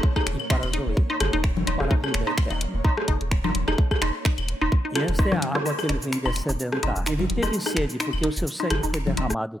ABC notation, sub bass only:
X:1
M:4/4
L:1/16
Q:"Swing 16ths" 1/4=128
K:Ebm
V:1 name="Sub bass" clef=bass
z2 E,,, z2 E,,, z E,,, z2 G,,, E,,,2 G,,, E,,, E,,, | z2 E,,, z2 E,,, z E,,, z2 G,,, E,,,2 G,,, E,,, E,,, | z2 E,,, z2 E,,, z E,,, z3 E,,, z4 | z2 E,,, z2 E,,, z E,,, z2 G,,, E,,,2 G,,, E,,, E,,, |
z2 E,,, z2 E,,, z E,,, z2 G,,, E,,,2 G,,, E,,, E,,, |]